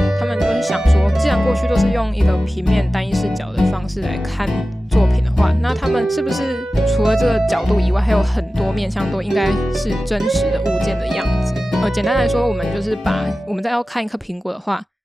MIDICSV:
0, 0, Header, 1, 5, 480
1, 0, Start_track
1, 0, Key_signature, 2, "major"
1, 0, Tempo, 451807
1, 433, Time_signature, 4, 2, 24, 8
1, 15236, End_track
2, 0, Start_track
2, 0, Title_t, "Steel-string acoustic guitar"
2, 0, Program_c, 0, 25
2, 0, Note_on_c, 0, 74, 100
2, 399, Note_off_c, 0, 74, 0
2, 440, Note_on_c, 0, 76, 102
2, 732, Note_off_c, 0, 76, 0
2, 737, Note_on_c, 0, 78, 117
2, 1096, Note_off_c, 0, 78, 0
2, 1154, Note_on_c, 0, 74, 61
2, 1219, Note_off_c, 0, 74, 0
2, 1223, Note_on_c, 0, 76, 96
2, 2139, Note_off_c, 0, 76, 0
2, 6047, Note_on_c, 0, 69, 84
2, 6100, Note_off_c, 0, 69, 0
2, 6223, Note_on_c, 0, 67, 83
2, 6654, Note_off_c, 0, 67, 0
2, 6699, Note_on_c, 0, 71, 90
2, 7132, Note_off_c, 0, 71, 0
2, 7192, Note_on_c, 0, 73, 94
2, 7485, Note_off_c, 0, 73, 0
2, 7489, Note_on_c, 0, 76, 102
2, 7920, Note_off_c, 0, 76, 0
2, 7967, Note_on_c, 0, 78, 84
2, 8902, Note_off_c, 0, 78, 0
2, 8902, Note_on_c, 0, 76, 84
2, 9349, Note_off_c, 0, 76, 0
2, 9883, Note_on_c, 0, 67, 78
2, 10048, Note_on_c, 0, 66, 78
2, 10049, Note_off_c, 0, 67, 0
2, 10354, Note_off_c, 0, 66, 0
2, 10356, Note_on_c, 0, 74, 96
2, 10409, Note_off_c, 0, 74, 0
2, 10538, Note_on_c, 0, 71, 83
2, 10617, Note_off_c, 0, 71, 0
2, 10835, Note_on_c, 0, 73, 91
2, 11273, Note_off_c, 0, 73, 0
2, 11321, Note_on_c, 0, 76, 101
2, 11798, Note_off_c, 0, 76, 0
2, 11802, Note_on_c, 0, 75, 95
2, 12236, Note_off_c, 0, 75, 0
2, 12280, Note_on_c, 0, 75, 93
2, 12431, Note_off_c, 0, 75, 0
2, 12463, Note_on_c, 0, 71, 83
2, 12732, Note_off_c, 0, 71, 0
2, 12786, Note_on_c, 0, 73, 83
2, 13679, Note_off_c, 0, 73, 0
2, 13895, Note_on_c, 0, 74, 73
2, 14168, Note_off_c, 0, 74, 0
2, 15236, End_track
3, 0, Start_track
3, 0, Title_t, "Clarinet"
3, 0, Program_c, 1, 71
3, 0, Note_on_c, 1, 71, 81
3, 376, Note_off_c, 1, 71, 0
3, 384, Note_on_c, 1, 71, 88
3, 691, Note_off_c, 1, 71, 0
3, 712, Note_on_c, 1, 74, 99
3, 1083, Note_off_c, 1, 74, 0
3, 1114, Note_on_c, 1, 71, 64
3, 1184, Note_off_c, 1, 71, 0
3, 1191, Note_on_c, 1, 73, 88
3, 2123, Note_off_c, 1, 73, 0
3, 15236, End_track
4, 0, Start_track
4, 0, Title_t, "Steel-string acoustic guitar"
4, 0, Program_c, 2, 25
4, 420, Note_on_c, 2, 52, 68
4, 421, Note_on_c, 2, 59, 70
4, 428, Note_on_c, 2, 62, 83
4, 429, Note_on_c, 2, 67, 77
4, 657, Note_off_c, 2, 52, 0
4, 658, Note_off_c, 2, 59, 0
4, 661, Note_off_c, 2, 62, 0
4, 662, Note_off_c, 2, 67, 0
4, 907, Note_on_c, 2, 52, 81
4, 912, Note_on_c, 2, 59, 89
4, 914, Note_on_c, 2, 62, 86
4, 917, Note_on_c, 2, 67, 91
4, 1032, Note_off_c, 2, 52, 0
4, 1035, Note_off_c, 2, 59, 0
4, 1036, Note_off_c, 2, 62, 0
4, 1037, Note_off_c, 2, 67, 0
4, 1386, Note_on_c, 2, 55, 70
4, 1390, Note_on_c, 2, 52, 72
4, 1392, Note_on_c, 2, 61, 74
4, 1394, Note_on_c, 2, 64, 76
4, 1399, Note_on_c, 2, 69, 84
4, 1620, Note_off_c, 2, 55, 0
4, 1622, Note_off_c, 2, 52, 0
4, 1623, Note_off_c, 2, 61, 0
4, 1625, Note_off_c, 2, 64, 0
4, 1627, Note_off_c, 2, 69, 0
4, 1862, Note_on_c, 2, 52, 93
4, 1862, Note_on_c, 2, 55, 100
4, 1867, Note_on_c, 2, 61, 91
4, 1870, Note_on_c, 2, 64, 101
4, 1871, Note_on_c, 2, 69, 107
4, 1990, Note_off_c, 2, 52, 0
4, 1990, Note_off_c, 2, 55, 0
4, 1992, Note_off_c, 2, 61, 0
4, 1994, Note_off_c, 2, 64, 0
4, 1994, Note_off_c, 2, 69, 0
4, 2336, Note_on_c, 2, 50, 78
4, 2338, Note_on_c, 2, 57, 79
4, 2339, Note_on_c, 2, 54, 69
4, 2343, Note_on_c, 2, 62, 78
4, 2346, Note_on_c, 2, 71, 81
4, 2348, Note_on_c, 2, 66, 81
4, 2575, Note_off_c, 2, 50, 0
4, 2576, Note_off_c, 2, 57, 0
4, 2577, Note_off_c, 2, 54, 0
4, 2579, Note_off_c, 2, 62, 0
4, 2580, Note_off_c, 2, 71, 0
4, 2581, Note_off_c, 2, 66, 0
4, 2831, Note_on_c, 2, 50, 75
4, 2832, Note_on_c, 2, 54, 85
4, 2834, Note_on_c, 2, 57, 96
4, 2837, Note_on_c, 2, 71, 94
4, 2838, Note_on_c, 2, 62, 98
4, 2839, Note_on_c, 2, 66, 95
4, 2954, Note_off_c, 2, 50, 0
4, 2954, Note_off_c, 2, 54, 0
4, 2956, Note_off_c, 2, 57, 0
4, 2957, Note_off_c, 2, 71, 0
4, 2958, Note_off_c, 2, 62, 0
4, 2958, Note_off_c, 2, 66, 0
4, 3315, Note_on_c, 2, 50, 69
4, 3315, Note_on_c, 2, 54, 78
4, 3316, Note_on_c, 2, 57, 79
4, 3321, Note_on_c, 2, 62, 79
4, 3324, Note_on_c, 2, 71, 79
4, 3326, Note_on_c, 2, 66, 72
4, 3544, Note_off_c, 2, 50, 0
4, 3544, Note_off_c, 2, 54, 0
4, 3545, Note_off_c, 2, 57, 0
4, 3547, Note_off_c, 2, 62, 0
4, 3549, Note_off_c, 2, 71, 0
4, 3550, Note_off_c, 2, 66, 0
4, 3799, Note_on_c, 2, 50, 95
4, 3800, Note_on_c, 2, 57, 85
4, 3802, Note_on_c, 2, 54, 81
4, 3805, Note_on_c, 2, 66, 101
4, 3805, Note_on_c, 2, 71, 104
4, 3806, Note_on_c, 2, 62, 91
4, 3918, Note_off_c, 2, 50, 0
4, 3918, Note_off_c, 2, 57, 0
4, 3919, Note_off_c, 2, 54, 0
4, 3921, Note_off_c, 2, 62, 0
4, 3921, Note_off_c, 2, 66, 0
4, 3921, Note_off_c, 2, 71, 0
4, 4272, Note_on_c, 2, 52, 76
4, 4274, Note_on_c, 2, 48, 69
4, 4278, Note_on_c, 2, 57, 80
4, 4279, Note_on_c, 2, 64, 79
4, 4286, Note_on_c, 2, 66, 77
4, 4503, Note_off_c, 2, 48, 0
4, 4503, Note_off_c, 2, 52, 0
4, 4505, Note_off_c, 2, 57, 0
4, 4506, Note_off_c, 2, 64, 0
4, 4510, Note_off_c, 2, 66, 0
4, 4745, Note_on_c, 2, 48, 84
4, 4751, Note_on_c, 2, 52, 93
4, 4752, Note_on_c, 2, 57, 99
4, 4754, Note_on_c, 2, 64, 103
4, 4762, Note_on_c, 2, 66, 90
4, 4870, Note_off_c, 2, 48, 0
4, 4873, Note_off_c, 2, 52, 0
4, 4874, Note_off_c, 2, 57, 0
4, 4875, Note_off_c, 2, 64, 0
4, 4879, Note_off_c, 2, 66, 0
4, 5218, Note_on_c, 2, 47, 68
4, 5226, Note_on_c, 2, 57, 80
4, 5227, Note_on_c, 2, 54, 75
4, 5233, Note_on_c, 2, 63, 84
4, 5236, Note_on_c, 2, 66, 87
4, 5455, Note_off_c, 2, 47, 0
4, 5459, Note_off_c, 2, 57, 0
4, 5460, Note_off_c, 2, 54, 0
4, 5463, Note_off_c, 2, 63, 0
4, 5464, Note_off_c, 2, 66, 0
4, 5702, Note_on_c, 2, 47, 84
4, 5712, Note_on_c, 2, 54, 88
4, 5712, Note_on_c, 2, 63, 95
4, 5713, Note_on_c, 2, 57, 97
4, 5713, Note_on_c, 2, 66, 97
4, 5828, Note_off_c, 2, 47, 0
4, 5833, Note_off_c, 2, 54, 0
4, 5834, Note_off_c, 2, 57, 0
4, 5834, Note_off_c, 2, 63, 0
4, 5834, Note_off_c, 2, 66, 0
4, 6188, Note_on_c, 2, 52, 64
4, 6191, Note_on_c, 2, 59, 64
4, 6194, Note_on_c, 2, 62, 76
4, 6203, Note_on_c, 2, 67, 76
4, 6420, Note_off_c, 2, 52, 0
4, 6421, Note_off_c, 2, 59, 0
4, 6423, Note_off_c, 2, 62, 0
4, 6428, Note_off_c, 2, 67, 0
4, 6676, Note_on_c, 2, 52, 84
4, 6678, Note_on_c, 2, 59, 85
4, 6682, Note_on_c, 2, 62, 82
4, 6685, Note_on_c, 2, 67, 84
4, 6795, Note_off_c, 2, 52, 0
4, 6796, Note_off_c, 2, 59, 0
4, 6799, Note_off_c, 2, 62, 0
4, 6800, Note_off_c, 2, 67, 0
4, 7167, Note_on_c, 2, 49, 57
4, 7167, Note_on_c, 2, 52, 64
4, 7174, Note_on_c, 2, 61, 75
4, 7176, Note_on_c, 2, 67, 65
4, 7178, Note_on_c, 2, 57, 69
4, 7389, Note_off_c, 2, 49, 0
4, 7389, Note_off_c, 2, 52, 0
4, 7393, Note_off_c, 2, 61, 0
4, 7394, Note_off_c, 2, 67, 0
4, 7395, Note_off_c, 2, 57, 0
4, 7645, Note_on_c, 2, 49, 83
4, 7647, Note_on_c, 2, 57, 94
4, 7649, Note_on_c, 2, 52, 80
4, 7654, Note_on_c, 2, 67, 89
4, 7656, Note_on_c, 2, 61, 96
4, 7760, Note_off_c, 2, 49, 0
4, 7761, Note_off_c, 2, 57, 0
4, 7762, Note_off_c, 2, 52, 0
4, 7764, Note_off_c, 2, 67, 0
4, 7765, Note_off_c, 2, 61, 0
4, 7948, Note_on_c, 2, 61, 54
4, 7951, Note_on_c, 2, 67, 66
4, 7961, Note_on_c, 2, 57, 54
4, 8109, Note_off_c, 2, 61, 0
4, 8111, Note_off_c, 2, 67, 0
4, 8116, Note_off_c, 2, 57, 0
4, 8133, Note_on_c, 2, 54, 72
4, 8135, Note_on_c, 2, 47, 68
4, 8140, Note_on_c, 2, 66, 63
4, 8141, Note_on_c, 2, 63, 68
4, 8142, Note_on_c, 2, 57, 69
4, 8352, Note_off_c, 2, 54, 0
4, 8353, Note_off_c, 2, 47, 0
4, 8356, Note_off_c, 2, 63, 0
4, 8356, Note_off_c, 2, 66, 0
4, 8357, Note_off_c, 2, 57, 0
4, 8604, Note_on_c, 2, 47, 71
4, 8609, Note_on_c, 2, 54, 83
4, 8609, Note_on_c, 2, 57, 84
4, 8616, Note_on_c, 2, 63, 90
4, 8619, Note_on_c, 2, 66, 91
4, 8719, Note_off_c, 2, 47, 0
4, 8721, Note_off_c, 2, 57, 0
4, 8722, Note_off_c, 2, 54, 0
4, 8725, Note_off_c, 2, 63, 0
4, 8727, Note_off_c, 2, 66, 0
4, 9089, Note_on_c, 2, 49, 70
4, 9089, Note_on_c, 2, 52, 70
4, 9098, Note_on_c, 2, 57, 66
4, 9103, Note_on_c, 2, 61, 73
4, 9105, Note_on_c, 2, 67, 68
4, 9310, Note_off_c, 2, 49, 0
4, 9310, Note_off_c, 2, 52, 0
4, 9315, Note_off_c, 2, 57, 0
4, 9317, Note_off_c, 2, 61, 0
4, 9318, Note_off_c, 2, 67, 0
4, 9556, Note_on_c, 2, 49, 84
4, 9560, Note_on_c, 2, 57, 86
4, 9561, Note_on_c, 2, 52, 82
4, 9561, Note_on_c, 2, 67, 88
4, 9569, Note_on_c, 2, 61, 89
4, 9675, Note_off_c, 2, 49, 0
4, 9677, Note_off_c, 2, 57, 0
4, 9678, Note_off_c, 2, 52, 0
4, 9678, Note_off_c, 2, 67, 0
4, 9682, Note_off_c, 2, 61, 0
4, 9868, Note_on_c, 2, 67, 60
4, 9882, Note_on_c, 2, 61, 55
4, 9884, Note_on_c, 2, 57, 53
4, 10029, Note_off_c, 2, 67, 0
4, 10036, Note_off_c, 2, 61, 0
4, 10037, Note_off_c, 2, 57, 0
4, 10051, Note_on_c, 2, 52, 70
4, 10061, Note_on_c, 2, 59, 62
4, 10063, Note_on_c, 2, 62, 65
4, 10066, Note_on_c, 2, 67, 70
4, 10272, Note_off_c, 2, 52, 0
4, 10276, Note_off_c, 2, 59, 0
4, 10277, Note_off_c, 2, 62, 0
4, 10279, Note_off_c, 2, 67, 0
4, 10512, Note_on_c, 2, 52, 82
4, 10515, Note_on_c, 2, 59, 77
4, 10516, Note_on_c, 2, 67, 83
4, 10519, Note_on_c, 2, 62, 80
4, 10633, Note_off_c, 2, 52, 0
4, 10635, Note_off_c, 2, 59, 0
4, 10635, Note_off_c, 2, 67, 0
4, 10637, Note_off_c, 2, 62, 0
4, 10994, Note_on_c, 2, 49, 72
4, 10996, Note_on_c, 2, 52, 63
4, 10996, Note_on_c, 2, 57, 69
4, 10997, Note_on_c, 2, 61, 64
4, 11001, Note_on_c, 2, 67, 79
4, 11223, Note_off_c, 2, 49, 0
4, 11224, Note_off_c, 2, 52, 0
4, 11224, Note_off_c, 2, 57, 0
4, 11224, Note_off_c, 2, 61, 0
4, 11226, Note_off_c, 2, 67, 0
4, 11471, Note_on_c, 2, 49, 77
4, 11482, Note_on_c, 2, 57, 98
4, 11482, Note_on_c, 2, 67, 96
4, 11484, Note_on_c, 2, 52, 82
4, 11485, Note_on_c, 2, 61, 92
4, 11593, Note_off_c, 2, 49, 0
4, 11598, Note_off_c, 2, 57, 0
4, 11598, Note_off_c, 2, 67, 0
4, 11599, Note_off_c, 2, 52, 0
4, 11600, Note_off_c, 2, 61, 0
4, 11779, Note_on_c, 2, 67, 65
4, 11785, Note_on_c, 2, 61, 57
4, 11795, Note_on_c, 2, 57, 50
4, 11945, Note_off_c, 2, 67, 0
4, 11948, Note_off_c, 2, 57, 0
4, 11948, Note_off_c, 2, 61, 0
4, 11954, Note_on_c, 2, 47, 70
4, 11958, Note_on_c, 2, 63, 72
4, 11961, Note_on_c, 2, 57, 60
4, 11962, Note_on_c, 2, 54, 62
4, 11962, Note_on_c, 2, 66, 61
4, 12183, Note_off_c, 2, 47, 0
4, 12185, Note_off_c, 2, 63, 0
4, 12186, Note_off_c, 2, 57, 0
4, 12186, Note_off_c, 2, 66, 0
4, 12187, Note_off_c, 2, 54, 0
4, 12447, Note_on_c, 2, 47, 78
4, 12456, Note_on_c, 2, 54, 82
4, 12456, Note_on_c, 2, 63, 82
4, 12457, Note_on_c, 2, 57, 85
4, 12460, Note_on_c, 2, 66, 86
4, 12561, Note_off_c, 2, 47, 0
4, 12565, Note_off_c, 2, 54, 0
4, 12565, Note_off_c, 2, 63, 0
4, 12566, Note_off_c, 2, 57, 0
4, 12567, Note_off_c, 2, 66, 0
4, 12929, Note_on_c, 2, 49, 61
4, 12931, Note_on_c, 2, 52, 65
4, 12937, Note_on_c, 2, 57, 63
4, 12938, Note_on_c, 2, 61, 67
4, 12938, Note_on_c, 2, 67, 72
4, 13151, Note_off_c, 2, 49, 0
4, 13151, Note_off_c, 2, 52, 0
4, 13154, Note_off_c, 2, 57, 0
4, 13155, Note_off_c, 2, 61, 0
4, 13155, Note_off_c, 2, 67, 0
4, 13412, Note_on_c, 2, 52, 74
4, 13414, Note_on_c, 2, 49, 79
4, 13418, Note_on_c, 2, 57, 88
4, 13419, Note_on_c, 2, 61, 85
4, 13421, Note_on_c, 2, 67, 87
4, 13523, Note_off_c, 2, 52, 0
4, 13524, Note_off_c, 2, 49, 0
4, 13526, Note_off_c, 2, 57, 0
4, 13527, Note_off_c, 2, 61, 0
4, 13528, Note_off_c, 2, 67, 0
4, 13713, Note_on_c, 2, 67, 57
4, 13717, Note_on_c, 2, 61, 49
4, 13722, Note_on_c, 2, 57, 48
4, 13859, Note_on_c, 2, 50, 72
4, 13861, Note_off_c, 2, 57, 0
4, 13861, Note_off_c, 2, 61, 0
4, 13872, Note_off_c, 2, 67, 0
4, 13872, Note_on_c, 2, 54, 72
4, 13874, Note_on_c, 2, 57, 84
4, 13874, Note_on_c, 2, 61, 79
4, 13876, Note_on_c, 2, 66, 90
4, 14109, Note_off_c, 2, 50, 0
4, 14116, Note_off_c, 2, 54, 0
4, 14117, Note_off_c, 2, 57, 0
4, 14117, Note_off_c, 2, 61, 0
4, 14118, Note_off_c, 2, 66, 0
4, 15236, End_track
5, 0, Start_track
5, 0, Title_t, "Upright bass"
5, 0, Program_c, 3, 32
5, 0, Note_on_c, 3, 43, 89
5, 422, Note_off_c, 3, 43, 0
5, 434, Note_on_c, 3, 40, 81
5, 899, Note_off_c, 3, 40, 0
5, 906, Note_on_c, 3, 38, 93
5, 1375, Note_off_c, 3, 38, 0
5, 1389, Note_on_c, 3, 37, 84
5, 1857, Note_off_c, 3, 37, 0
5, 1867, Note_on_c, 3, 33, 98
5, 2336, Note_off_c, 3, 33, 0
5, 2342, Note_on_c, 3, 38, 84
5, 2813, Note_off_c, 3, 38, 0
5, 2823, Note_on_c, 3, 35, 98
5, 3293, Note_off_c, 3, 35, 0
5, 3305, Note_on_c, 3, 33, 89
5, 3774, Note_off_c, 3, 33, 0
5, 3790, Note_on_c, 3, 31, 95
5, 4256, Note_off_c, 3, 31, 0
5, 4269, Note_on_c, 3, 30, 86
5, 4736, Note_off_c, 3, 30, 0
5, 4744, Note_on_c, 3, 33, 94
5, 5213, Note_off_c, 3, 33, 0
5, 5226, Note_on_c, 3, 35, 88
5, 5694, Note_off_c, 3, 35, 0
5, 5704, Note_on_c, 3, 39, 94
5, 6173, Note_off_c, 3, 39, 0
5, 6187, Note_on_c, 3, 40, 82
5, 6956, Note_off_c, 3, 40, 0
5, 7152, Note_on_c, 3, 33, 88
5, 7919, Note_off_c, 3, 33, 0
5, 8101, Note_on_c, 3, 35, 76
5, 8873, Note_off_c, 3, 35, 0
5, 9073, Note_on_c, 3, 33, 86
5, 9840, Note_off_c, 3, 33, 0
5, 10018, Note_on_c, 3, 28, 84
5, 10791, Note_off_c, 3, 28, 0
5, 10983, Note_on_c, 3, 33, 82
5, 11754, Note_off_c, 3, 33, 0
5, 11946, Note_on_c, 3, 35, 82
5, 12716, Note_off_c, 3, 35, 0
5, 12907, Note_on_c, 3, 33, 86
5, 13676, Note_off_c, 3, 33, 0
5, 13862, Note_on_c, 3, 38, 74
5, 14151, Note_off_c, 3, 38, 0
5, 15236, End_track
0, 0, End_of_file